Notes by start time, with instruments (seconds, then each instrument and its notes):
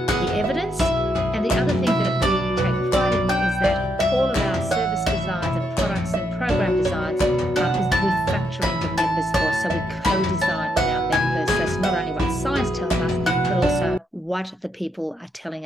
Already playing: five-string banjo E4 E5
0.08 fingered electric bass G#1, steel-string acoustic guitar G#2 E3 F#3 B3 E4 G#4, five-string banjo G#4, mandolin F#5, kick, snare, clap
0.27 floor tom
0.42 steel-string acoustic guitar F#3 B3 E4 G#4, five-string banjo E5
0.79 fingered electric bass B1, five-string banjo E4, mandolin E5, kick, floor tom
0.96 steel-string acoustic guitar F#3 B3 E4 G#4
1.14 steel-string acoustic guitar F#3 B3 E4 G#4, five-string banjo G#4, floor tom
1.32 steel-string acoustic guitar F#3 B3 E4 G#4
1.49 fingered electric bass F#2, steel-string acoustic guitar G#2 E3 F#3 B3 E4 G#4, five-string banjo E5, kick, clap, mid tom
1.69 floor tom
1.84 steel-string acoustic guitar F#3 B3 E4 G#4, five-string banjo E4, mandolin E5, mid tom
2.04 mid tom
2.19 fingered electric bass B1, steel-string acoustic guitar B2 F#3 B3 D4 F#4, five-string banjo D4, mandolin D5, kick, floor tom
2.56 steel-string acoustic guitar B3 D4 F#4 C#5, five-string banjo B4, floor tom, mid tom
2.73 steel-string acoustic guitar B3 D4 F#4 C#5
2.91 fingered electric bass B1, steel-string acoustic guitar B2 F#3 B3 D4 F#4, five-string banjo D5, mandolin D5, kick, clap
3.12 floor tom
3.27 steel-string acoustic guitar B3 D4 C#5, five-string banjo D4, mandolin G5
3.63 fingered electric bass C2, steel-string acoustic guitar C4 E4 G4 D5, five-string banjo D5, kick, floor tom
3.80 steel-string acoustic guitar E4 G4 D5
3.98 fingered electric bass C2, steel-string acoustic guitar C4 E4 G4 D5, five-string banjo E5, mandolin E5, floor tom
4.16 steel-string acoustic guitar E4 G4 D5
4.33 fingered electric bass C3, steel-string acoustic guitar C4 E4 G4 D5, five-string banjo E4, kick, snare, clap
4.54 floor tom
4.69 fingered electric bass A1, steel-string acoustic guitar A3 E4 A4 C#5, five-string banjo C#5, mandolin F#5
5.06 steel-string acoustic guitar A3 E4 A4 C#5, mandolin E5, five-string banjo E5, kick, floor tom
5.42 steel-string acoustic guitar A3 E4 A4 C#5, five-string banjo E4, floor tom, mid tom
5.60 steel-string acoustic guitar E4 A4 C#5
5.77 fingered electric bass A#1, steel-string acoustic guitar A3 E4 A4 C#5, five-string banjo C#5, kick, snare, clap
5.95 floor tom
6.14 steel-string acoustic guitar A3 E4 A4 C#5, five-string banjo E5
6.48 fingered electric bass B1, steel-string acoustic guitar B2 F#3 B3 D4 F#4 C#5, five-string banjo D4, kick, floor tom
6.66 steel-string acoustic guitar B3 D4 F#4 C#5
6.83 steel-string acoustic guitar B3 D4 F#4 C#5, five-string banjo C#5, floor tom
7.02 steel-string acoustic guitar B3 D4 F#4 C#5
7.20 fingered electric bass D1, steel-string acoustic guitar B2 F#3 B3 D4 F#4 C#5, five-string banjo D5, kick, clap, mid tom
7.38 fingered electric bass E1, floor tom
7.56 fingered electric bass F#1, steel-string acoustic guitar B3 D4 F#4 C#5, five-string banjo D4, mandolin F#5, mid tom
7.74 fingered electric bass G#1, mid tom
7.91 fingered electric bass A1, steel-string acoustic guitar A2 A3 C#4 E4 A4, five-string banjo E4, mandolin A5, kick, floor tom
8.27 steel-string acoustic guitar A3 C#4 E4 A4, five-string banjo C#5, floor tom, mid tom
8.45 steel-string acoustic guitar C#4 E4 A4
8.62 fingered electric bass A1, steel-string acoustic guitar A2 A3 C#4 E4 A4, five-string banjo E5, mandolin B5, kick, clap
8.81 floor tom
8.98 steel-string acoustic guitar A3 C#4 E4 A4, five-string banjo E4, mandolin A5
9.34 fingered electric bass A2, five-string banjo C#5, mandolin A5, kick, floor tom
9.51 steel-string acoustic guitar C#4 E4 A4
9.69 fingered electric bass A1, steel-string acoustic guitar A3 C#4 E4 A4, five-string banjo E5, floor tom
9.87 steel-string acoustic guitar C#4 E4 A4
10.05 fingered electric bass A1, steel-string acoustic guitar A2 A3 C#4 E4 A4, five-string banjo E4, mandolin B5, kick, snare, clap
10.23 floor tom
10.40 steel-string acoustic guitar A3 C#4 E4 A4, five-string banjo C#5, mandolin A5
10.76 fingered electric bass G#1, steel-string acoustic guitar G#2 E3 F#3 B3 E4 B4, five-string banjo E5, mandolin F#5, kick, floor tom
11.11 steel-string acoustic guitar F#3 B3 E4 B4, five-string banjo E4, mandolin G#5, floor tom, mid tom
11.30 steel-string acoustic guitar F#3 B3 E4 B4
11.47 fingered electric bass G#1, steel-string acoustic guitar G#2 E3 F#3 B3 E4 B4, five-string banjo G#4, mandolin G#5, kick, snare, clap
11.67 floor tom
11.82 steel-string acoustic guitar F#3 B3 E4 B4, five-string banjo E5, mandolin F#5
12.19 fingered electric bass B1, five-string banjo E4, kick, floor tom
12.37 steel-string acoustic guitar F#3 B3 E4 B4
12.55 steel-string acoustic guitar F#3 B3 E4 B4, five-string banjo G#4, floor tom
12.73 steel-string acoustic guitar F#3 B3 E4 B4
12.91 fingered electric bass A#1, steel-string acoustic guitar G#2 E3 F#3 B3 E4 B4, five-string banjo E5, kick, clap, mid tom
13.08 floor tom
13.26 steel-string acoustic guitar F#3 B3 E4 B4, five-string banjo E4, mandolin F#5, mid tom
13.44 mid tom
13.62 fingered electric bass B1, steel-string acoustic guitar B2 F#3 B3 D4 F#4 C#5, five-string banjo D4, kick, floor tom